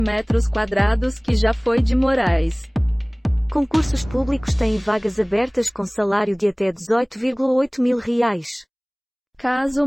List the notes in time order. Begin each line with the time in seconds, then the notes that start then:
0.06 closed hi-hat
0.18 closed hi-hat
0.30 kick, closed hi-hat
0.43 closed hi-hat
0.55 closed hi-hat
0.67 closed hi-hat
0.79 kick, closed hi-hat
0.92 closed hi-hat
1.04 closed hi-hat
1.16 closed hi-hat
1.28 kick, closed hi-hat
1.41 closed hi-hat
1.53 closed hi-hat
1.66 closed hi-hat
1.78 kick, closed hi-hat
1.90 closed hi-hat
2.02 closed hi-hat
2.15 closed hi-hat
2.27 kick, closed hi-hat
2.39 closed hi-hat
2.51 closed hi-hat
2.64 closed hi-hat
2.76 kick, closed hi-hat
2.89 closed hi-hat
3.00 closed hi-hat
3.13 closed hi-hat
3.25 kick, closed hi-hat
3.37 closed hi-hat
3.50 closed hi-hat
3.62 closed hi-hat
3.74 kick, snare, impact
4.48 kick, crash